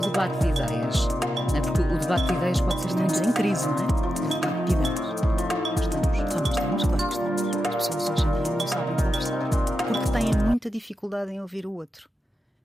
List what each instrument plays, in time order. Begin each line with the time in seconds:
Already playing: hammered dulcimer A#2 A#3 F4, analog synth pad C3 F4 A#4
0.03 hammered dulcimer G3, closed hi-hat, cabasa, claves
0.14 hammered dulcimer A#2, snare, closed hi-hat, cabasa
0.26 analog synth pad D#4, hammered dulcimer D#4
0.32 analog synth pad C4
0.41 hammered dulcimer D#3, kick, cabasa
0.56 hammered dulcimer G3, closed hi-hat, cabasa, claves
0.68 hammered dulcimer A#3, closed hi-hat, cabasa
0.83 hammered dulcimer C3
0.95 hammered dulcimer A#2, kick, cabasa
1.09 hammered dulcimer D#3, closed hi-hat, cabasa
1.21 hammered dulcimer A#2, snare, closed hi-hat, cabasa
1.36 hammered dulcimer G3, claves
1.48 hammered dulcimer A#2, kick, closed hi-hat, cabasa
1.63 hammered dulcimer D#4, closed hi-hat, cabasa
1.75 hammered dulcimer D#3, kick, closed hi-hat, cabasa
1.89 hammered dulcimer G3
2.01 hammered dulcimer A#3, closed hi-hat, cabasa
2.16 hammered dulcimer C3, kick, cabasa, claves
2.20 claves
2.25 claves
2.27 hammered dulcimer A#2, snare, closed hi-hat, cabasa, claves
2.43 hammered dulcimer D#3
2.55 hammered dulcimer A#2, kick, cabasa
2.70 hammered dulcimer G3, closed hi-hat, cabasa, claves
2.82 hammered dulcimer A#2, closed hi-hat, cabasa
2.97 hammered dulcimer D#4
3.09 hammered dulcimer D#3, cabasa
3.24 hammered dulcimer G3, closed hi-hat, cabasa
3.27 cabasa
3.30 cabasa
3.33 hammered dulcimer A#3, snare, closed hi-hat, cabasa
3.36 cabasa
3.47 hammered dulcimer C3, cabasa
3.62 hammered dulcimer A#2, cabasa
3.77 hammered dulcimer D#3, cabasa
3.88 hammered dulcimer A2, analog synth pad F3, kick, closed hi-hat
3.97 cabasa
4.03 hammered dulcimer F3
4.15 hammered dulcimer A2, closed hi-hat, cabasa
4.30 hammered dulcimer D#4, closed hi-hat, cabasa, claves
4.42 hammered dulcimer D#3, snare, closed hi-hat, cabasa
4.57 hammered dulcimer F3
4.69 hammered dulcimer A3, kick, cabasa
4.84 hammered dulcimer C3, analog synth pad A4, closed hi-hat, cabasa, claves
4.96 hammered dulcimer A2, closed hi-hat, cabasa
5.11 hammered dulcimer D#3
5.17 cabasa
5.23 hammered dulcimer A2, kick
5.38 hammered dulcimer F3, closed hi-hat, cabasa
5.50 hammered dulcimer A2, snare, closed hi-hat, cabasa
5.65 hammered dulcimer D#4, claves
5.77 hammered dulcimer D#3, kick, closed hi-hat, cabasa
5.91 hammered dulcimer F3, closed hi-hat, cabasa
6.03 analog synth pad G3, hammered dulcimer A#3, kick, closed hi-hat, cabasa
6.15 hammered dulcimer D3, analog synth pad D4
6.30 hammered dulcimer A#2, closed hi-hat, cabasa
6.38 closed hi-hat
6.45 hammered dulcimer F3, kick, closed hi-hat, cabasa, claves
6.51 closed hi-hat
6.57 hammered dulcimer A#2, snare, closed hi-hat, cabasa
6.72 hammered dulcimer G3
6.84 hammered dulcimer A#2, kick, cabasa
6.99 hammered dulcimer F4, analog synth pad F4 A#4, closed hi-hat, cabasa, claves
7.11 hammered dulcimer F3, closed hi-hat, cabasa
7.26 hammered dulcimer G3
7.38 hammered dulcimer A#3, cabasa
7.53 hammered dulcimer D3, closed hi-hat, cabasa
7.65 hammered dulcimer A#2, snare, closed hi-hat, cabasa
7.80 hammered dulcimer F3
7.92 hammered dulcimer A#2, closed hi-hat, cabasa
7.99 cabasa
8.07 hammered dulcimer G3, closed hi-hat
8.18 hammered dulcimer A#2, analog synth pad C3, kick, closed hi-hat, cabasa
8.33 hammered dulcimer D#3
8.45 hammered dulcimer A#2, closed hi-hat, cabasa
8.60 hammered dulcimer G3, closed hi-hat, cabasa, claves
8.72 hammered dulcimer A#2, snare, closed hi-hat, cabasa
8.87 hammered dulcimer D#4
8.98 hammered dulcimer D#3, analog synth pad C4, kick, cabasa
9.14 hammered dulcimer G3, closed hi-hat, cabasa, claves
9.25 hammered dulcimer C4, closed hi-hat, cabasa
9.34 analog synth pad D#4
9.41 hammered dulcimer C3
9.52 hammered dulcimer A#2, kick, cabasa
9.67 hammered dulcimer D#3, closed hi-hat, cabasa
9.79 hammered dulcimer A#2, snare, closed hi-hat, cabasa
9.94 hammered dulcimer G3, claves
10.05 hammered dulcimer A#2, kick, closed hi-hat, cabasa
10.21 hammered dulcimer D#4, closed hi-hat, cabasa
10.27 closed hi-hat
10.32 hammered dulcimer D#3, kick, closed hi-hat, cabasa
10.40 closed hi-hat
10.47 hammered dulcimer G3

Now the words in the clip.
debate de ideias. Não é? Porque o debate de ideias pode ser Estamos muito. em crise, não é? De debate de ideias. Estamos. Então não estamos? Claro que estamos. As pessoas hoje em dia não sabem conversar porque têm muita dificuldade em ouvir o outro.